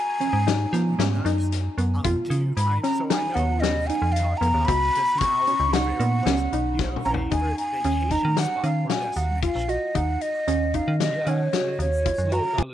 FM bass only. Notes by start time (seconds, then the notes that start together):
0.33 G#2
0.73 F3
0.99 G#2
1.25 F#2
1.78 F#2
2.04 F2
2.30 C#3
2.57 G#2
3.36 D#2
4.02 F2
4.41 F2
4.54 D#2
4.68 C#2
5.60 C#2
6.00 A#2
6.26 C#2
6.53 B1
7.06 A#1
7.31 D#2
7.85 D#2
8.25 D#3
8.64 D#3
9.16 D#2
9.55 A#1
9.95 D#2
10.48 D#2
10.88 D#3
11.27 D#3
11.79 D#2
12.18 F#2
12.58 D#2